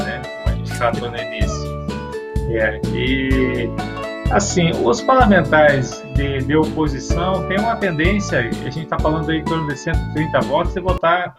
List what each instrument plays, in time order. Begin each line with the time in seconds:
Already playing: fingered electric bass D2, grand piano F#4 A4 D5, pedal steel guitar F#4 A4 D5
0.00 steel-string acoustic guitar A3 D4 F#4 A4, mandolin F#5
0.23 mandolin E5, closed hi-hat
0.46 fingered electric bass A1, mandolin D5, kick, closed hi-hat
0.70 steel-string acoustic guitar D4 F#4 A4, mandolin F#5, closed hi-hat
0.93 steel-string acoustic guitar A3 D4 F#4 A4, snare, closed hi-hat
1.17 steel-string acoustic guitar D4 F#4 A4, mandolin E5, closed hi-hat
1.41 fingered electric bass D2, steel-string acoustic guitar D3 A3 D4 F#4 A4, grand piano F#4 A4 D5, mandolin D5, kick, closed hi-hat
1.64 steel-string acoustic guitar D4 F#4 A4, closed hi-hat
1.88 steel-string acoustic guitar A3 D4 F#4 A4, mandolin B4, snare, closed hi-hat
2.12 mandolin A4, closed hi-hat
2.36 fingered electric bass C#2, kick, closed hi-hat
2.59 steel-string acoustic guitar D4 F#4 A4, closed hi-hat
2.83 fingered electric bass B1, steel-string acoustic guitar A3 D4 F#4 A4, snare, closed hi-hat
3.07 steel-string acoustic guitar D4 F#4 A4, kick, closed hi-hat
3.30 fingered electric bass A1, steel-string acoustic guitar A2 E3 A3 C#4 E4 A4, grand piano E4 A4 C#5, mandolin C#5, kick, closed hi-hat
3.54 steel-string acoustic guitar A3 C#4 E4 A4, closed hi-hat
3.78 steel-string acoustic guitar A3 C#4 E4 A4, pedal steel guitar E4 A4 C#5, mandolin F#5, snare, closed hi-hat
3.96 mandolin C#5
4.02 mandolin E5, closed hi-hat
4.25 fingered electric bass E1, mandolin C#5, kick, closed hi-hat
4.49 steel-string acoustic guitar A3 C#4 E4 A4, mandolin F#5, closed hi-hat
4.73 steel-string acoustic guitar A3 C#4 E4 A4, snare, closed hi-hat
4.96 steel-string acoustic guitar A3 C#4 E4 A4, mandolin E5, closed hi-hat
5.20 fingered electric bass A1, steel-string acoustic guitar A2 E3 A3 C#4 E4 A4, grand piano E4 A4 B4, mandolin E5, kick, closed hi-hat
5.44 steel-string acoustic guitar A3 C#4 E4 A4, closed hi-hat
5.67 steel-string acoustic guitar A3 C#4 E4 A4, mandolin F#5, snare, closed hi-hat
5.92 mandolin E5, closed hi-hat
6.15 fingered electric bass E1, kick, closed hi-hat
6.38 steel-string acoustic guitar A3 C#4 E4 A4, closed hi-hat
6.62 steel-string acoustic guitar A3 C#4 E4 A4, snare, closed hi-hat
6.86 steel-string acoustic guitar A3 C#4 E4 A4, kick, closed hi-hat
7.10 fingered electric bass D2, steel-string acoustic guitar D3 A3 D4 F#4 A4, pedal steel guitar E4 A4 C#5, grand piano F#4 A4 D5, mandolin D5, kick, closed hi-hat
7.33 pedal steel guitar F#4 D5, steel-string acoustic guitar F#4 A4, closed hi-hat
7.37 steel-string acoustic guitar D4
7.57 steel-string acoustic guitar A3 D4 F#4 A4, mandolin F#5, snare, closed hi-hat
7.81 mandolin E5, closed hi-hat
8.05 fingered electric bass A1, mandolin D5, kick, closed hi-hat
8.28 steel-string acoustic guitar D4 F#4 A4, mandolin F#5, closed hi-hat
8.51 steel-string acoustic guitar A3 D4 F#4 A4, snare, closed hi-hat
8.75 steel-string acoustic guitar D4 F#4 A4, closed hi-hat
8.99 fingered electric bass D2, steel-string acoustic guitar D3 A3 D4 F#4 A4, grand piano F#4 A4 B4, mandolin F#5, kick, closed hi-hat
9.22 steel-string acoustic guitar D4 F#4 A4, closed hi-hat
9.46 steel-string acoustic guitar A3 D4 F#4 A4, mandolin B5, snare, closed hi-hat
9.70 mandolin A5, closed hi-hat
9.94 fingered electric bass A1, mandolin F#5, kick, closed hi-hat
10.17 steel-string acoustic guitar D4 F#4 A4, mandolin A5, closed hi-hat
10.40 steel-string acoustic guitar A3 D4 F#4 A4, snare, closed hi-hat
10.64 steel-string acoustic guitar D4 F#4 A4, kick, closed hi-hat
10.88 fingered electric bass A1, steel-string acoustic guitar A2 E3 A3 C#4 E4 A4, grand piano E4 A4 C#5, pedal steel guitar F#4 A4 D5, mandolin C#5, kick, closed hi-hat